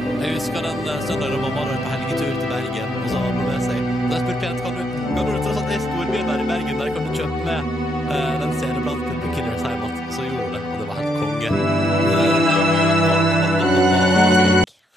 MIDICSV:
0, 0, Header, 1, 13, 480
1, 0, Start_track
1, 0, Key_signature, 1, "major"
1, 0, Tempo, 1016949
1, 994, Tempo, 996678
1, 1474, Time_signature, 4, 2, 24, 8
1, 3394, Tempo, 1052632
1, 3874, Tempo, 1121495
1, 5314, Tempo, 1060071
1, 6733, End_track
2, 0, Start_track
2, 0, Title_t, "Violin section"
2, 0, Program_c, 0, 48
2, 0, Note_on_c, 0, 74, 44
2, 517, Note_off_c, 0, 74, 0
2, 523, Note_on_c, 0, 76, 52
2, 1475, Note_on_c, 0, 78, 58
2, 1476, Note_off_c, 0, 76, 0
2, 4333, Note_off_c, 0, 78, 0
2, 4347, Note_on_c, 0, 78, 43
2, 5060, Note_off_c, 0, 78, 0
2, 5077, Note_on_c, 0, 86, 61
2, 5298, Note_off_c, 0, 86, 0
2, 5316, Note_on_c, 0, 88, 89
2, 6272, Note_on_c, 0, 90, 97
2, 6276, Note_off_c, 0, 88, 0
2, 6733, Note_off_c, 0, 90, 0
2, 6733, End_track
3, 0, Start_track
3, 0, Title_t, "Flute"
3, 0, Program_c, 1, 73
3, 5071, Note_on_c, 1, 74, 49
3, 5308, Note_on_c, 1, 76, 71
3, 5314, Note_off_c, 1, 74, 0
3, 6273, Note_on_c, 1, 78, 80
3, 6280, Note_off_c, 1, 76, 0
3, 6733, Note_off_c, 1, 78, 0
3, 6733, End_track
4, 0, Start_track
4, 0, Title_t, "Oboe"
4, 0, Program_c, 2, 68
4, 5319, Note_on_c, 2, 71, 60
4, 6733, Note_off_c, 2, 71, 0
4, 6733, End_track
5, 0, Start_track
5, 0, Title_t, "Violin section"
5, 0, Program_c, 3, 48
5, 0, Note_on_c, 3, 67, 53
5, 2434, Note_on_c, 3, 69, 50
5, 2438, Note_off_c, 3, 67, 0
5, 3373, Note_off_c, 3, 69, 0
5, 3389, Note_on_c, 3, 66, 53
5, 4331, Note_off_c, 3, 66, 0
5, 4353, Note_on_c, 3, 67, 42
5, 5227, Note_off_c, 3, 67, 0
5, 6274, Note_on_c, 3, 78, 64
5, 6733, Note_off_c, 3, 78, 0
5, 6733, End_track
6, 0, Start_track
6, 0, Title_t, "Grand piano"
6, 0, Program_c, 4, 0
6, 0, Control_c, 4, 64, 127
6, 0, Note_on_c, 4, 35, 45
6, 31, Note_on_c, 4, 62, 33
6, 31, Note_on_c, 4, 71, 37
6, 498, Note_off_c, 4, 35, 0
6, 498, Note_off_c, 4, 62, 0
6, 498, Note_off_c, 4, 71, 0
6, 515, Note_on_c, 4, 36, 49
6, 527, Control_c, 4, 64, 0
6, 604, Control_c, 4, 64, 127
6, 993, Note_on_c, 4, 64, 37
6, 994, Note_on_c, 4, 71, 42
6, 1453, Note_off_c, 4, 36, 0
6, 1454, Note_off_c, 4, 64, 0
6, 1455, Note_off_c, 4, 71, 0
6, 1471, Note_on_c, 4, 35, 50
6, 1481, Control_c, 4, 64, 0
6, 1547, Control_c, 4, 64, 127
6, 1950, Note_on_c, 4, 78, 39
6, 1953, Note_on_c, 4, 71, 43
6, 2416, Note_off_c, 4, 35, 0
6, 2417, Note_off_c, 4, 78, 0
6, 2418, Note_off_c, 4, 71, 0
6, 2433, Note_on_c, 4, 38, 52
6, 2446, Control_c, 4, 64, 0
6, 2527, Control_c, 4, 64, 127
6, 2909, Note_on_c, 4, 66, 36
6, 2910, Note_on_c, 4, 72, 40
6, 3372, Note_off_c, 4, 38, 0
6, 3374, Note_off_c, 4, 66, 0
6, 3375, Note_off_c, 4, 72, 0
6, 3395, Note_on_c, 4, 39, 46
6, 3402, Control_c, 4, 64, 0
6, 3483, Control_c, 4, 64, 127
6, 3872, Note_on_c, 4, 66, 32
6, 3873, Note_on_c, 4, 71, 31
6, 4333, Note_off_c, 4, 66, 0
6, 4333, Note_off_c, 4, 71, 0
6, 4334, Note_off_c, 4, 39, 0
6, 4347, Note_on_c, 4, 40, 41
6, 4359, Control_c, 4, 64, 0
6, 4432, Control_c, 4, 64, 127
6, 4831, Note_on_c, 4, 78, 27
6, 4833, Note_on_c, 4, 71, 30
6, 5295, Note_off_c, 4, 40, 0
6, 5295, Note_off_c, 4, 78, 0
6, 5297, Note_off_c, 4, 71, 0
6, 5312, Note_on_c, 4, 43, 55
6, 5322, Control_c, 4, 64, 0
6, 5410, Control_c, 4, 64, 127
6, 5551, Note_on_c, 4, 55, 44
6, 5789, Note_on_c, 4, 71, 50
6, 5936, Note_off_c, 4, 55, 0
6, 6034, Note_on_c, 4, 62, 44
6, 6177, Note_off_c, 4, 71, 0
6, 6256, Note_off_c, 4, 43, 0
6, 6275, Note_off_c, 4, 62, 0
6, 6276, Note_on_c, 4, 42, 58
6, 6283, Control_c, 4, 64, 0
6, 6370, Control_c, 4, 64, 127
6, 6514, Note_on_c, 4, 57, 49
6, 6733, Note_off_c, 4, 42, 0
6, 6733, Note_off_c, 4, 57, 0
6, 6733, End_track
7, 0, Start_track
7, 0, Title_t, "Clarinet"
7, 0, Program_c, 5, 71
7, 5312, Note_on_c, 5, 62, 63
7, 6733, Note_off_c, 5, 62, 0
7, 6733, End_track
8, 0, Start_track
8, 0, Title_t, "Harp"
8, 0, Program_c, 6, 46
8, 0, Note_on_c, 6, 47, 41
8, 0, Note_on_c, 6, 55, 37
8, 0, Note_on_c, 6, 62, 36
8, 0, Note_on_c, 6, 71, 35
8, 432, Note_on_c, 6, 48, 49
8, 447, Note_off_c, 6, 55, 0
8, 453, Note_on_c, 6, 55, 38
8, 475, Note_on_c, 6, 64, 41
8, 489, Note_off_c, 6, 71, 0
8, 494, Note_on_c, 6, 71, 39
8, 495, Note_off_c, 6, 47, 0
8, 516, Note_off_c, 6, 62, 0
8, 1388, Note_on_c, 6, 47, 51
8, 1405, Note_off_c, 6, 55, 0
8, 1411, Note_on_c, 6, 55, 42
8, 1432, Note_on_c, 6, 78, 41
8, 1448, Note_off_c, 6, 71, 0
8, 1449, Note_off_c, 6, 48, 0
8, 1454, Note_on_c, 6, 71, 42
8, 1471, Note_off_c, 6, 64, 0
8, 2351, Note_on_c, 6, 50, 47
8, 2373, Note_on_c, 6, 57, 41
8, 2396, Note_on_c, 6, 69, 40
8, 2413, Note_off_c, 6, 47, 0
8, 2417, Note_on_c, 6, 72, 39
8, 2424, Note_off_c, 6, 55, 0
8, 2446, Note_off_c, 6, 71, 0
8, 3308, Note_on_c, 6, 51, 44
8, 3310, Note_off_c, 6, 78, 0
8, 3370, Note_off_c, 6, 50, 0
8, 3373, Note_on_c, 6, 71, 35
8, 3381, Note_off_c, 6, 57, 0
8, 3403, Note_off_c, 6, 72, 0
8, 4205, Note_off_c, 6, 69, 0
8, 4275, Note_on_c, 6, 52, 38
8, 4293, Note_on_c, 6, 55, 31
8, 4313, Note_on_c, 6, 67, 29
8, 4328, Note_off_c, 6, 71, 0
8, 4332, Note_off_c, 6, 51, 0
8, 4333, Note_on_c, 6, 71, 31
8, 5294, Note_off_c, 6, 52, 0
8, 5313, Note_off_c, 6, 67, 0
8, 5313, Note_on_c, 6, 43, 58
8, 5427, Note_off_c, 6, 55, 0
8, 5433, Note_on_c, 6, 55, 43
8, 5557, Note_on_c, 6, 62, 47
8, 5668, Note_off_c, 6, 71, 0
8, 5674, Note_on_c, 6, 71, 44
8, 5796, Note_on_c, 6, 74, 51
8, 5916, Note_on_c, 6, 67, 51
8, 6030, Note_off_c, 6, 71, 0
8, 6035, Note_on_c, 6, 71, 48
8, 6152, Note_off_c, 6, 62, 0
8, 6157, Note_on_c, 6, 62, 49
8, 6275, Note_on_c, 6, 42, 63
8, 6294, Note_off_c, 6, 43, 0
8, 6294, Note_off_c, 6, 55, 0
8, 6296, Note_off_c, 6, 67, 0
8, 6393, Note_on_c, 6, 57, 47
8, 6508, Note_off_c, 6, 62, 0
8, 6513, Note_on_c, 6, 62, 49
8, 6629, Note_off_c, 6, 71, 0
8, 6635, Note_on_c, 6, 71, 51
8, 6733, Note_off_c, 6, 42, 0
8, 6733, Note_off_c, 6, 57, 0
8, 6733, Note_off_c, 6, 62, 0
8, 6733, Note_off_c, 6, 71, 0
8, 6733, Note_off_c, 6, 74, 0
8, 6733, End_track
9, 0, Start_track
9, 0, Title_t, "Viola section"
9, 0, Program_c, 7, 48
9, 32, Note_on_c, 7, 59, 48
9, 2436, Note_off_c, 7, 59, 0
9, 2436, Note_on_c, 7, 60, 51
9, 3387, Note_on_c, 7, 59, 52
9, 3393, Note_off_c, 7, 60, 0
9, 5073, Note_off_c, 7, 59, 0
9, 5074, Note_on_c, 7, 62, 52
9, 5296, Note_off_c, 7, 62, 0
9, 5312, Note_on_c, 7, 64, 75
9, 6274, Note_on_c, 7, 66, 79
9, 6275, Note_off_c, 7, 64, 0
9, 6733, Note_off_c, 7, 66, 0
9, 6733, End_track
10, 0, Start_track
10, 0, Title_t, "French horn section"
10, 0, Program_c, 8, 60
10, 5081, Note_on_c, 8, 50, 52
10, 5300, Note_off_c, 8, 50, 0
10, 5320, Note_on_c, 8, 52, 82
10, 6277, Note_on_c, 8, 54, 89
10, 6279, Note_off_c, 8, 52, 0
10, 6733, Note_off_c, 8, 54, 0
10, 6733, End_track
11, 0, Start_track
11, 0, Title_t, "Cello section"
11, 0, Program_c, 10, 48
11, 0, Note_on_c, 10, 47, 52
11, 499, Note_off_c, 10, 47, 0
11, 517, Note_on_c, 10, 48, 55
11, 1454, Note_off_c, 10, 48, 0
11, 1475, Note_on_c, 10, 47, 59
11, 2418, Note_off_c, 10, 47, 0
11, 2436, Note_on_c, 10, 38, 54
11, 3391, Note_on_c, 10, 39, 50
11, 3393, Note_off_c, 10, 38, 0
11, 4332, Note_off_c, 10, 39, 0
11, 4349, Note_on_c, 10, 40, 42
11, 5061, Note_off_c, 10, 40, 0
11, 5076, Note_on_c, 10, 50, 52
11, 5297, Note_off_c, 10, 50, 0
11, 5314, Note_on_c, 10, 52, 70
11, 6275, Note_on_c, 10, 54, 76
11, 6276, Note_off_c, 10, 52, 0
11, 6733, Note_off_c, 10, 54, 0
11, 6733, End_track
12, 0, Start_track
12, 0, Title_t, "Timpani"
12, 0, Program_c, 11, 47
12, 5312, Note_on_c, 11, 43, 77
12, 6015, Note_off_c, 11, 43, 0
12, 6733, End_track
13, 0, Start_track
13, 0, Title_t, "Double bass section"
13, 0, Program_c, 12, 48
13, 5311, Note_on_c, 12, 43, 59
13, 6256, Note_off_c, 12, 43, 0
13, 6273, Note_on_c, 12, 42, 67
13, 6733, Note_off_c, 12, 42, 0
13, 6733, End_track
0, 0, End_of_file